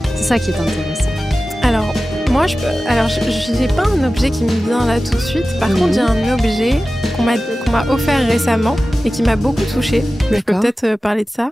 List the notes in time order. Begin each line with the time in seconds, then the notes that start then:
0.03 F1 F3 G#3 D#4 G4 C5, kick, closed hi-hat
0.20 closed hi-hat
0.36 F1, closed hi-hat
0.51 G#3 D#4 G4 D5, closed hi-hat
0.67 D#5, snare, closed hi-hat
0.98 G1 F3 G#3 D#4 G4, kick, closed hi-hat
1.16 G5, closed hi-hat
1.31 F5, kick, closed hi-hat
1.47 G#3 D#4 G4, closed hi-hat
1.63 F1, kick, closed hi-hat
1.79 D#5, closed hi-hat
1.94 snare, closed hi-hat
2.11 F3 G#3 D#4 G4, closed hi-hat
2.26 F1 F3 A#3 D#4 G#4 D5, kick, closed hi-hat
2.42 closed hi-hat
2.58 D#5, closed hi-hat
2.74 closed hi-hat
2.89 F1, closed hi-hat
3.05 A#3 D#4 G#4, snare, closed hi-hat
3.21 snare, closed hi-hat
3.52 G#1 F3 A#3 D#4 G#4, closed hi-hat
3.69 kick, closed hi-hat
3.85 F2, kick, closed hi-hat
4.00 D#4 G#4, closed hi-hat
4.04 A#3
4.16 D#2, kick, closed hi-hat
4.32 closed hi-hat
4.48 F2, snare, closed hi-hat
4.63 F3 A#3 D#4 G#4
4.79 G1, closed hi-hat
4.96 closed hi-hat
5.11 F1 F3 A#3 C4 G4 C5, kick, closed hi-hat
5.43 F1, closed hi-hat
5.59 A#3 C4 G4 D5, closed hi-hat
5.75 D#5, snare, closed hi-hat
6.06 G1 F3 A#3 C4 G4, kick, closed hi-hat
6.23 G5, closed hi-hat
6.39 F5, kick, closed hi-hat
6.54 A#3 C4 G4
6.71 F1, kick, closed hi-hat
6.86 D#5, closed hi-hat
7.03 snare, closed hi-hat
7.18 F3 A#3 C4 G4, closed hi-hat
7.35 C5, closed hi-hat
7.51 closed hi-hat
7.66 F1 F2 D#3 A#3 D4 A#4, kick, closed hi-hat
7.83 closed hi-hat
7.98 F1, closed hi-hat
8.13 D#3 A#3 D4, closed hi-hat
8.29 F2, snare, closed hi-hat
8.46 closed hi-hat
8.61 D#2 F2 D#3 A#3 D4, closed hi-hat
8.77 kick, closed hi-hat
8.93 kick, closed hi-hat
9.08 D#3 A#3 D4, closed hi-hat
9.25 F1, kick, closed hi-hat
9.41 closed hi-hat
9.57 G1, snare, closed hi-hat
9.71 F2 D#3 A#3 D4
9.88 G1, open hi-hat
10.04 closed hi-hat
10.19 G#1 G#2 G3 C4 D#4 C5, kick, closed hi-hat